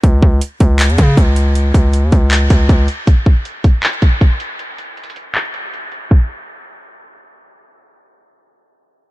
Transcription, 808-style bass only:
X:1
M:4/4
L:1/16
Q:1/4=158
K:C#m
V:1 name="808-style bass" clef=bass
C,,2 C,,2 z2 C,,3 E,, C,2 C,,4- | C,,2 C,,3 D,, C,,4 C,,2 C,,2 z2 | z16 | z16 |
z16 | z16 |]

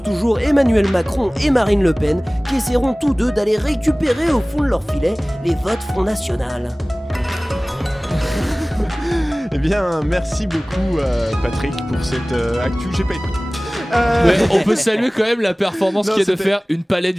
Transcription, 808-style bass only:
X:1
M:4/4
L:1/16
Q:1/4=149
K:C#m
V:1 name="808-style bass" clef=bass
C,,3 C,,3 E,,3 D,, C,,2 C, C,2 B,,, | A,,,3 E,,3 A,,,4 A,,,2 z2 A,,,2- | A,,, z2 A,,,3 G,,,2 A,, G,,, A,,,3 A,,,2 A,, | C,,3 C,3 C,,4 B,,,3 E,, C,,2- |
C,,3 C,,3 E,,3 D,, C,,2 C, C,2 B,,, | A,,,3 E,,3 A,,,4 A,,,2 z2 A,,,2- | A,,, z2 A,,,3 G,,,2 A,, G,,, A,,,3 A,,,2 A,, | C,,2 C,2 G,,2 C,,4 B,,,2 E,, C,,3 |
C,,3 C,,4 z3 C,,2 C,,2 B,,, B,,, |]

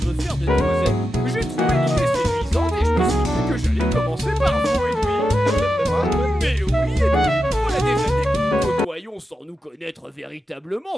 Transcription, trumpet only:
X:1
M:4/4
L:1/8
Q:"Swing" 1/4=216
K:F#mix
V:1 name="Trumpet"
z3 B c2 z2 | z3 f e d c B | A C E G A F G =D- | [K:Bdor] D z3 d F A c |
d c B A G A B c | d c B G3 z2 | e A c f e c A F | G A B c d c B A |]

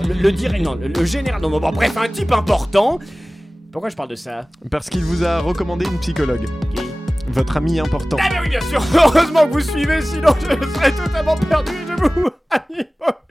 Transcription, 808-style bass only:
X:1
M:4/4
L:1/16
Q:1/4=98
K:C#dor
V:1 name="808-style bass" clef=bass
C,,6 B,,,2 C,,3 C,, z2 D,,2 | z16 | C,,6 B,,,2 C,,3 C,, z2 A,,,2 | B,,,6 A,,,2 B,,,3 B,,, z2 B,,,2 |
C,,6 B,,,2 C,,3 C,, z2 D,,2 |]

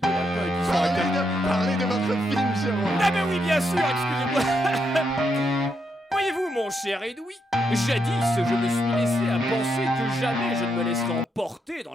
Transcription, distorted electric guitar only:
X:1
M:4/4
L:1/8
Q:1/4=64
K:Fdor
V:1 name="Distorted electric guitar" clef=bass
F,,2 ^F,,2 A,,2 =F,,2 | =B,, C,2 _D, z4 | B,,2 B,,2 C,2 B,,2 |]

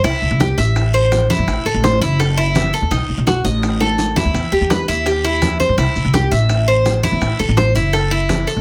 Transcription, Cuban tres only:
X:1
M:4/4
L:1/8
Q:1/4=167
K:Clyd
V:1 name="Cuban tres"
E2 G e2 c2 E- | E A c E A E2 A | ^D2 F ^d2 A2 E- | E G B E G E2 c |
E2 G e2 c2 E- | E A c E A E2 A |]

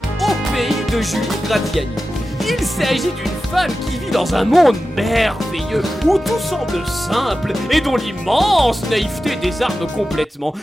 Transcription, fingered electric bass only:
X:1
M:4/4
L:1/8
Q:"Swing" 1/4=140
K:Ab
V:1 name="Fingered electric bass" clef=bass
A,,,2 B,,,2 A,,, C,, G,,,2 | A,,,2 B,,, C,, B,,,2 A,,,2 | A,,,2 C,,2 E,,2 G,,,2 | A,,,2 E,,2 D,, C,, A,,,2 |
A,,,2 C,,2 D,,2 A,,, =A,,, | B,,,2 F,,2 E,, G,, D,, =D,, |]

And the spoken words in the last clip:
Au pays de Julie Graziani. Il s'agit d'une femme qui vit dans un monde merveilleux où tout semble simple et dont l'immense naïveté désarme complètement.